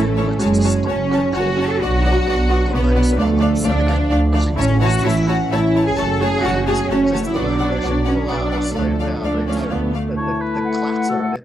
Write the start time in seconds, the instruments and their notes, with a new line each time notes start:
Already playing: double bass section A1, trombone section E3 C#4, cello section A3, violin section A4
0.16 viola section C#4 E4, violin section C#5 A5
0.39 double bass section F#1, cello section G#3, viola section C#4 F#4, violin section G#4 C#5 A5
0.43 trombone section F#3
0.63 viola section C#4 F#4, violin section C#5 A5
0.86 double bass section F#1, viola section C#4 F#4, cello section C#4, violin section C#5 A5
1.10 viola section C#4 F#4, violin section C#5 A5
1.32 double bass section F#1, viola section C#4 F#4, cello section F#4, violin section C#5 F#5 A5
1.56 viola section C#4 F#4
1.60 violin section C#5 A5
1.69 cello section A4, violin section A5
1.79 double bass section B1, viola section B3 F#4, trombone section D4, cello section F#4, violin section D5 F#5
2.02 viola section B3 F#4, violin section D5 F#5
2.26 double bass section B1, viola section B3 F#4, violin section D5 F#5
2.49 viola section B3 F#4, violin section D5 F#5
2.72 double bass section B1, viola section B3 F#4, cello section B3, violin section B4 D5 F#5
2.95 viola section B3 F#4, violin section D5 F#5
3.17 double bass section D2, trombone section F3, viola section A3 D4, cello section A3, violin section A4 D5 F5
3.39 viola section A3 D4, violin section D5 F5
3.64 double bass section D2, viola section A3 D4, cello section D4, violin section D5 F5
3.87 viola section A3 D4, violin section D5 F5
4.10 double bass section D2, viola section A3 D4, violin section D5 F5
4.33 viola section A3 D4, violin section D5 F5
4.56 double bass section A1, trombone section E3 C#4, viola section A3 E4, cello section C#4, violin section C#5 A5
4.80 viola section A3 E4, cello section F#4, violin section C#5 F#5 A5
5.03 double bass section A1, viola section A3 E4, cello section E4, violin section C#5 E5 A5
5.26 viola section A3 E4, cello section F#4, violin section C#5 F#5 A5
5.50 double bass section A1, viola section A3 E4, cello section E4, violin section C#5 E5 A5
5.74 viola section A3 E4, violin section C#5 A5
5.84 cello section G#4, violin section G#5
5.95 double bass section F#1, trombone section F#3, viola section A3 F#4, cello section A4, violin section C#5 A5
6.20 viola section A3 F#4, cello section G#4, violin section C#5 G#5 A5
6.42 double bass section F#1, viola section A3 F#4, cello section F#4, violin section C#5 F#5 A5
6.66 viola section A3 F#4, cello section G#4, violin section C#5 G#5 A5
6.89 double bass section F#1, viola section A3 F#4, cello section C#4, violin section C#5 A5
7.13 viola section A3 F#4, violin section C#5 A5
7.25 cello section E4, violin section E5
7.35 double bass section B1, viola section B3 F#4, cello section D4, trombone section D4, violin section D5 F#5
7.59 viola section B3 F#4, violin section D5 F#5
7.82 double bass section B1, viola section B3 F#4, violin section D5 F#5
8.05 viola section B3 F#4, cello section C#4, violin section C#5 D5 F#5
8.28 double bass section B1, viola section B3 F#4, cello section D4, violin section D5 F#5
8.52 viola section B3 F#4, violin section D5 F#5
8.75 double bass section D2, trombone section F3, cello section A3, viola section A3 D4, violin section A4 D5 F5
9.00 viola section A3 D4, violin section D5 F5
9.23 double bass section D2, viola section D4, violin section D5 F5
9.47 viola section C#4, violin section D5 F5
9.71 double bass section D2, viola section B3, violin section D5 F5
9.94 viola section A3, violin section D5 F5
10.16 french horn section A3, clarinet E4, oboe C#5, flute section A5
10.41 oboe B4
10.64 flute section F#5
11.09 clarinet F#4, oboe A4
11.31 clarinet E4